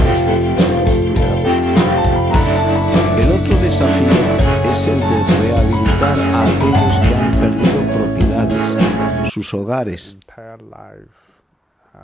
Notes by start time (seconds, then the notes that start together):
Already playing: G5
0.00 F1 F3 G3 A3 C4 F4 G4 A4 F5 C6
0.14 tambourine
0.27 F4 A4, open hi-hat
0.31 C4
0.44 tambourine
0.56 F1 F3 G3 C4 F4 A4, snare, open hi-hat, tambourine
0.73 tambourine
0.85 C4 F4 A4, kick, open hi-hat, tambourine
1.14 F1 G3 C4 F4 A4, kick, open hi-hat
1.19 tambourine
1.33 tambourine
1.43 F2 C4 F4 G4 A4, open hi-hat
1.47 F3 A3
1.62 tambourine
1.74 F1 F3 G3 A3 C4 F4 A4 B5, snare, open hi-hat, tambourine
1.78 G4
1.90 tambourine
1.96 A5
2.04 F1, kick, open hi-hat
2.16 B5
2.30 F#1 F#2 E3 F#3 A3 D4 E4 A4 E5 F#5 A#5 D6, kick
2.35 B5, open hi-hat, tambourine
2.48 tambourine
2.55 A5
2.62 A3 D4 E4 A4, open hi-hat
2.75 B5, tambourine
2.91 F#1 F#2 E3 A3 D4 E4 A4, snare, open hi-hat, tambourine
2.95 D6
3.21 A3 D4 E4 A4, kick, open hi-hat, tambourine
3.37 tambourine
3.49 F#1 A3 D4 E4 A4, kick, open hi-hat, tambourine
3.65 tambourine
3.79 F#2 A3 D4 E4 A4, open hi-hat, tambourine
3.83 F#3
3.95 tambourine
4.08 F#1 F#2 E3 F#3 A3 D4 E4 A4, snare, open hi-hat, tambourine
4.26 tambourine
4.37 F#1 F#2 C#3 F#3 A3 C#4 G#4 C#6, kick, open hi-hat, tambourine
4.41 G#4
4.69 F#1, open hi-hat, tambourine
4.84 tambourine
4.96 F#3 A3 C#4 G#4, open hi-hat, tambourine
5.01 A5
5.11 G#5
5.15 A5
5.26 F#1 F#2 C#3 F#3 A3 C#4 G#4, snare, open hi-hat, tambourine
5.42 tambourine
5.55 F#3 A3 C#4 G#4, kick, open hi-hat
5.71 B5, tambourine
5.85 F#1 F#2 C#3 F#3 A3 C#4 G#4, kick, open hi-hat, tambourine
6.01 E6, tambourine
6.15 F#2 C#3 F#3 A3 C#4 G#4, open hi-hat, tambourine
6.31 tambourine
6.41 F#1 F#2 C#3 E5
6.46 F#3 A3 C#4 G#4, snare, tambourine
6.60 B5, high tom, tambourine
6.73 G#1 F#5, mid tom, tambourine
6.77 A5
6.89 floor tom, tambourine
6.94 F#5
7.01 A1 A2 E3 A3 C#4 E4 G#4 E5, kick, open hi-hat
7.31 C#4 E4 G#4, kick, open hi-hat
7.59 A1 A3 C#4 B4, open hi-hat
7.63 E4 G#4, snare
7.88 E4 G#4 C#5, open hi-hat
7.93 C#4
8.18 A1 A3 C#4 E4 G#4, kick, open hi-hat
8.48 A2 A3 C#4 E4 G#4, open hi-hat
8.52 A2 E3
8.75 A2 E3 A3 C#4 C#5, open hi-hat
8.79 A1 E4 G#4, snare
9.05 E1 C#5, open hi-hat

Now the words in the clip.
El otro desafío es el de rehabilitar a aquellos que han perdido propiedades, sus hogares.